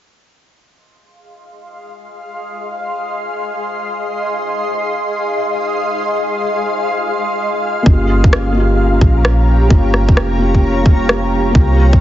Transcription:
0.47 ambient pad G#4 D#5 F5 C6
4.17 ambient pad F5
7.82 808-style bass G1, felt piano A#3 C#4, ambient pad G4 C#5 A#5, kick
7.88 felt piano F4 G4
8.24 kick
8.33 cross-stick
8.52 felt piano A#3 C#4
8.57 felt piano F4 G4
9.01 808-style bass A#1, kick
9.25 cross-stick
9.68 808-style bass G1, felt piano A#3 C#4 F4, kick
9.72 felt piano G4
9.94 cross-stick
10.09 808-style bass F1, kick
10.17 cross-stick
10.38 felt piano A#3 C#4 F4 G4
10.55 kick
10.82 felt piano A#3 C#4, kick
10.90 felt piano G4
11.09 cross-stick
11.51 felt piano A#3 C4
11.55 808-style bass C2, felt piano F4 G4, ambient pad C5 F5 A#5, kick
11.93 808-style bass A#1, kick

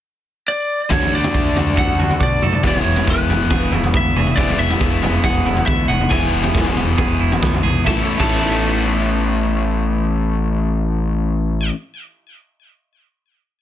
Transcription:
0.48 lead electric guitar D5
0.89 fingered electric bass D2, overdriven electric guitar D3 A3 D4 F#4, clean electric guitar D3, lead electric guitar C#5, kick, floor tom
1.02 floor tom
1.12 fingered electric bass D2, clean electric guitar D4, lead electric guitar D5
1.24 floor tom
1.34 fingered electric bass D2, clean electric guitar A3, kick
1.55 fingered electric bass D2, clean electric guitar D4, floor tom
1.76 fingered electric bass D2, clean electric guitar A4, lead electric guitar F#5, kick, floor tom
1.99 fingered electric bass D2, clean electric guitar F#4, floor tom
2.10 floor tom
2.20 fingered electric bass B2, clean electric guitar D4, lead electric guitar D5, kick
2.42 fingered electric bass F#2, clean electric guitar A4, mid tom
2.53 mid tom
2.63 fingered electric bass E1, overdriven electric guitar E3 G#3 B3 E4, clean electric guitar E3, kick, floor tom
2.67 lead electric guitar C#5
2.75 floor tom
2.85 fingered electric bass E1, clean electric guitar B3
2.96 floor tom
3.07 fingered electric bass E1, clean electric guitar G#3, lead electric guitar B4, kick
3.28 fingered electric bass E1, clean electric guitar B3, floor tom
3.50 fingered electric bass E1, clean electric guitar G#4, kick, floor tom
3.72 fingered electric bass E1, clean electric guitar E4, floor tom
3.84 floor tom
3.94 fingered electric bass D2, clean electric guitar B3, lead electric guitar E5, kick
4.15 fingered electric bass E1, clean electric guitar G#4, mid tom
4.27 mid tom
4.36 fingered electric bass E1, overdriven electric guitar E3 G#3 B3 E4, clean electric guitar E3, lead electric guitar D5, kick, floor tom
4.49 floor tom
4.58 fingered electric bass E1, clean electric guitar B3, lead electric guitar E5
4.71 floor tom
4.80 fingered electric bass E1, clean electric guitar G#3, kick
5.01 fingered electric bass E1, clean electric guitar B3, floor tom
5.24 fingered electric bass E1, clean electric guitar G#4, lead electric guitar F#5, kick, floor tom
5.45 fingered electric bass E1, clean electric guitar E4, floor tom
5.57 floor tom
5.66 fingered electric bass D2, clean electric guitar B3, lead electric guitar E5, kick
5.88 fingered electric bass E1, clean electric guitar G#4, lead electric guitar F#5, mid tom
6.01 mid tom
6.10 fingered electric bass E1, overdriven electric guitar E3 G#3 B3 E4, clean electric guitar E3, lead electric guitar G#5, kick, floor tom
6.33 fingered electric bass E1, clean electric guitar B3
6.44 floor tom
6.54 fingered electric bass E1, clean electric guitar G#3, kick, snare
6.66 floor tom
6.77 fingered electric bass E1, clean electric guitar B3, floor tom
6.98 fingered electric bass E1, clean electric guitar G#4, kick, floor tom
7.20 fingered electric bass E1, clean electric guitar E4
7.32 floor tom
7.42 fingered electric bass D2, clean electric guitar B3, kick, snare
7.54 floor tom
7.63 fingered electric bass B1, clean electric guitar G#4, mid tom
7.84 fingered electric bass A1, overdriven electric guitar A2 E3, clean electric guitar A3 B3 E4 A4, lead electric guitar A5, kick, snare
7.88 overdriven electric guitar A3 C#4 E4, clean electric guitar C#5
8.17 fingered electric bass A1, overdriven electric guitar A2 E3 A3, clean electric guitar A3 B3 E4 A4, lead electric guitar A5, kick, crash
8.21 overdriven electric guitar C#4 E4, clean electric guitar C#5

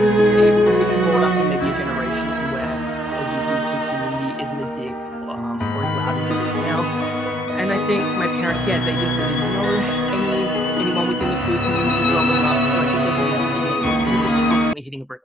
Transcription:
Already playing: grand piano B1 B3, cello G#3, viola G#4, violin G#5
0.19 grand piano D#4
0.43 grand piano D#5
0.65 cello F#3, viola F#4, grand piano B4, violin F#5
0.89 grand piano D#5
1.13 grand piano D#6
1.37 grand piano D#5
1.60 grand piano C#2, cello E3, viola E4, violin E5
1.86 grand piano A#3
2.10 grand piano G#4
2.35 grand piano A#4
2.60 grand piano D#2, cello D#3, viola D#4, violin D#5
2.87 grand piano A#3
3.12 grand piano G4
3.37 grand piano A#4
3.63 grand piano G4
3.88 grand piano G5
4.14 grand piano A#5
4.39 grand piano G5
4.62 grand piano A#4
4.87 grand piano G4
5.12 grand piano A#3
5.36 grand piano A#2
5.59 grand piano G#2, cello D#3, viola B3, violin B5
5.83 grand piano D#3
6.06 grand piano B3
6.30 grand piano D#4, violin D#6
6.54 grand piano G#4, violin C#6
6.78 grand piano B4, violin D#6
7.00 grand piano D#5, violin C#6
7.25 grand piano B4
7.48 cello D#3, viola B3, grand piano D#5, violin D#6
7.73 grand piano G#4
7.99 grand piano D#4
8.25 grand piano B3
8.47 grand piano B1, cello D#3, viola B3, violin G#6
8.72 grand piano B2
8.96 grand piano B3
9.19 grand piano D#4
9.42 grand piano G#4
9.64 grand piano B4, violin A#6
9.85 grand piano D#5, violin G#6
10.09 grand piano B4, violin E6
10.31 grand piano D#5, violin F#6
10.55 grand piano G#4
10.77 grand piano D#4
10.98 grand piano B3
11.20 grand piano C#2, cello C#3, viola B3, violin E6
11.42 grand piano G#2
11.64 grand piano B3
11.86 grand piano E4
12.08 grand piano G#4
12.29 grand piano B4
12.51 grand piano E5
12.73 grand piano B4
12.95 grand piano E5, violin D#6
13.17 grand piano G#4
13.38 grand piano E4
13.61 grand piano B3
13.83 grand piano C#2, cello D#3, viola A#3, violin C#6
14.06 grand piano C#3, violin B5
14.28 grand piano A#3, violin D#6
14.51 grand piano D#4, violin C#6

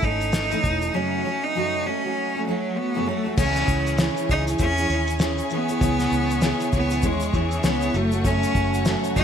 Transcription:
0.02 fingered electric bass G#1, steel-string acoustic guitar A3 C#4 A4, cello D#4, kick, shaker
0.20 shaker
0.33 snare, shaker
0.50 steel-string acoustic guitar A2 E3 A3 C#4 E4 A4, shaker
0.63 fingered electric bass E1, steel-string acoustic guitar A3 C#4 E4 A4, kick, shaker
0.81 steel-string acoustic guitar A3 C#4 E4 A4, shaker
0.93 steel-string acoustic guitar F#2 C#3 F#3 A3 C#4 F#4, cello C#4
1.24 steel-string acoustic guitar F#3 A3 C#4 F#4
1.44 cello D#4
1.55 steel-string acoustic guitar F#2 C#3 F#3 A3 C#4 F#4
1.85 steel-string acoustic guitar F#3 A3 C#4 F#4, cello C#4
2.04 steel-string acoustic guitar F#3 A3 C#4 F#4
2.35 steel-string acoustic guitar F#3 A3 C#4 F#4
2.46 steel-string acoustic guitar F#3 A3 C#4 F#4, cello F#3
2.77 cello B3
2.94 steel-string acoustic guitar F#2 C#3 F#3 A3 C#4 F#4
3.06 steel-string acoustic guitar F#3 A3 C#4 F#4, cello A3
3.24 steel-string acoustic guitar F#3 A3 C#4 F#4
3.36 fingered electric bass C#2, steel-string acoustic guitar C#3 E3 C#4 E4 G#4, cello C#4, string section G#4 C#5 G#5 C#6, kick, crash, shaker
3.56 snare, shaker
3.68 fingered electric bass C#2, kick, shaker
3.87 shaker
3.98 steel-string acoustic guitar C#3 E3 C#4 E4 G#4, snare, shaker
4.17 shaker
4.29 fingered electric bass C#2, steel-string acoustic guitar E3 C#4 E4 G#4, cello D#4, kick, shaker
4.47 steel-string acoustic guitar C#4 E4 G#4, shaker
4.59 fingered electric bass E2, steel-string acoustic guitar E3 C#4 E4 G#4, cello C#4, kick, shaker
4.77 steel-string acoustic guitar C#4 E4 G#4, shaker
4.90 fingered electric bass D#2, steel-string acoustic guitar C#4 E4 G#4, shaker
5.07 shaker
5.10 shaker
5.19 steel-string acoustic guitar C#3 C#4 E4, snare, shaker
5.21 steel-string acoustic guitar G#4, shaker
5.38 shaker
5.39 shaker
5.50 steel-string acoustic guitar E3 C#4 E4 G#4, cello B3, shaker
5.68 steel-string acoustic guitar C#4 E4 G#4, shaker
5.81 fingered electric bass C#2, steel-string acoustic guitar C#3 E3 C#4 E4 G#4, kick, shaker
5.99 snare, shaker
6.11 fingered electric bass C#2, shaker
6.30 shaker
6.41 steel-string acoustic guitar C#3 E3 C#4 E4 G#4, snare, shaker
6.60 shaker
6.72 fingered electric bass C#2, steel-string acoustic guitar E3 C#4 E4 G#4, cello B3, kick, shaker
6.89 steel-string acoustic guitar C#4 E4 G#4, shaker
7.02 fingered electric bass D#2, steel-string acoustic guitar E3 C#4 E4 G#4, cello G#3, kick, shaker
7.20 steel-string acoustic guitar E4 G#4, shaker
7.22 steel-string acoustic guitar C#4, shaker
7.33 fingered electric bass E2, steel-string acoustic guitar E3 C#4 E4 G#4, cello E3, kick, shaker
7.51 shaker
7.63 fingered electric bass C#2, steel-string acoustic guitar C#3 E3 C#4 E4 G#4, cello B3, snare, shaker
7.81 shaker
7.93 fingered electric bass F#1, steel-string acoustic guitar F#3 A3 C#4 F#4, cello A3, string section A4 F#5, shaker
8.11 steel-string acoustic guitar F#3 A3 C#4 F#4, shaker
8.24 steel-string acoustic guitar F#2 C#3 F#3 A3 C#4 F#4, cello C#4, kick, shaker
8.43 shaker
8.55 fingered electric bass F#1, kick, shaker
8.74 shaker
8.85 steel-string acoustic guitar F#2 C#3 F#3 A3 C#4 F#4, snare, shaker
9.04 shaker
9.15 fingered electric bass F#1, steel-string acoustic guitar F#3 A3 C#4 F#4, cello D#4, kick, shaker

